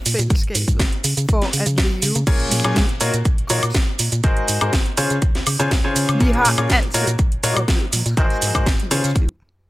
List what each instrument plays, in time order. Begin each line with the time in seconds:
0.06 fm bass A#2, open hi-hat, shaker
0.19 fm bass A#2, closed hi-hat, shaker
0.30 fm bass G#1, kick, closed hi-hat, shaker
0.43 closed hi-hat
0.55 fm bass G#2, open hi-hat, shaker
0.68 fm bass G#2, kick, closed hi-hat, shaker
0.79 fm bass G#1, kick, snare, closed hi-hat, shaker
0.93 closed hi-hat
1.04 fm bass C#3, open hi-hat, shaker
1.17 fm bass C#3, closed hi-hat, shaker
1.29 fm bass C#2, kick, closed hi-hat, shaker
1.42 snare, closed hi-hat
1.53 fm bass C#3, open hi-hat, shaker
1.66 fm bass C#3, closed hi-hat, shaker
1.78 fm bass C#2, kick, snare, closed hi-hat, shaker
2.02 fm bass C#3, open hi-hat, shaker
2.15 fm bass C#3, closed hi-hat, shaker
2.27 fm bass A#1, grand piano A#2 C#4 F4 G#4 A#4 C#5, kick, closed hi-hat, crash, shaker
2.40 closed hi-hat
2.51 fm bass A#2, open hi-hat, shaker
2.64 grand piano A#2 C#4 F4 G#4 A#4 C#5, fm bass A#2, closed hi-hat, high woodblock, shaker
2.76 fm bass A#1, kick, snare, closed hi-hat, shaker
2.89 closed hi-hat
3.01 fm bass A#2, grand piano A#3 D#4 F4 F#4 A#4 C#5, open hi-hat, shaker
3.14 fm bass A#2, closed hi-hat, shaker
3.25 fm bass A#1, kick, closed hi-hat, shaker
3.38 closed hi-hat
3.50 fm bass A#2, grand piano A#3 D#4 F4 F#4 A#4 C#5, open hi-hat, shaker
3.63 fm bass A#2, closed hi-hat, high woodblock, shaker
3.74 fm bass A#1, kick, snare, closed hi-hat, shaker
3.99 fm bass A#2, open hi-hat, shaker
4.12 fm bass A#2, closed hi-hat, shaker
4.24 fm bass G#1, grand piano G#3 D#4 F#4 G#4 A#4 C5, kick, closed hi-hat, shaker
4.37 closed hi-hat
4.48 fm bass G#2, open hi-hat, shaker
4.61 fm bass G#2, grand piano G#3 D#4 F#4 G#4 A#4 C5, closed hi-hat, high woodblock, shaker
4.73 fm bass G#1, kick, snare, closed hi-hat, shaker
4.86 closed hi-hat
4.97 grand piano C#3 C#4 F4 G#4 C5 C#5, fm bass C#3, open hi-hat, shaker
5.10 fm bass C#3, closed hi-hat, shaker
5.22 fm bass C#2, kick, closed hi-hat, shaker
5.35 snare, closed hi-hat
5.47 fm bass C#3, open hi-hat, high woodblock, shaker
5.59 fm bass C#3, grand piano C#3 C#4 F4 G#4 C5 C#5, closed hi-hat, shaker
5.71 fm bass C#2, kick, snare, closed hi-hat, shaker
5.84 grand piano C#3 C#4 F4 G#4 C5 C#5
5.96 fm bass C#3, open hi-hat, shaker
6.09 fm bass C#3, closed hi-hat, high woodblock, shaker
6.20 fm bass A#1, grand piano A#2 C#4 F4 G#4 A#4 C#5, kick, closed hi-hat, shaker
6.33 closed hi-hat
6.45 fm bass A#2, open hi-hat, shaker
6.58 fm bass A#2, grand piano A#2 C#4 F4 G#4 A#4 C#5, high woodblock, shaker
6.70 fm bass A#1, kick, snare, closed hi-hat, shaker
6.83 closed hi-hat
6.94 fm bass A#2, grand piano A#3 D#4 F4 F#4 A#4 C#5, open hi-hat, shaker
7.07 fm bass A#2, closed hi-hat, shaker
7.19 fm bass A#1, kick, closed hi-hat, shaker
7.32 closed hi-hat
7.43 fm bass A#2, grand piano A#3 D#4 F4 F#4 A#4 C#5, open hi-hat, shaker
7.56 fm bass A#2, closed hi-hat, high woodblock, shaker
7.68 fm bass A#1, kick, snare, closed hi-hat, shaker
7.93 fm bass A#2, open hi-hat, shaker
8.06 fm bass A#2, closed hi-hat, shaker
8.17 fm bass G#1, grand piano G#3 D#4 F#4 G#4 A#4 C5, kick, closed hi-hat, shaker
8.30 closed hi-hat
8.42 fm bass G#2, open hi-hat, shaker
8.55 fm bass G#2, grand piano G#3 D#4 F#4 G#4 A#4 C5, kick, closed hi-hat, high woodblock, shaker
8.66 fm bass G#1, kick, snare, closed hi-hat, shaker
8.80 closed hi-hat
8.91 grand piano C#3 C#4 F4 G#4 C5 C#5, fm bass C#3, open hi-hat, shaker
9.04 fm bass C#3, closed hi-hat, shaker
9.16 fm bass C#2, kick, closed hi-hat, shaker